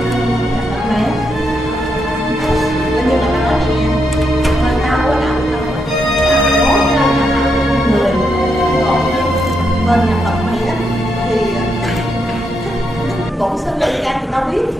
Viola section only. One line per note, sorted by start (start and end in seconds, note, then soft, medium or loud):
0.00 1.30 C#4 medium
0.00 1.30 A#4 medium
1.32 5.85 D#4 medium
1.32 5.85 A4 medium
5.88 8.11 C#4 medium
5.88 8.07 A#4 medium
8.11 9.25 C4 medium
8.11 9.27 F#4 medium
9.27 10.58 A3 medium
9.27 13.29 F4 medium
10.58 13.29 A#3 soft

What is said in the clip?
nhà Phật mẹ Ờ, nhưng mà tao nói này nha bên tao ở đạo của tao là lót á, là tạo ra con người. Còn ờ, bên nhà Phật mày á thì ờ, thích thích bổn sinh lên ra thì tao biết.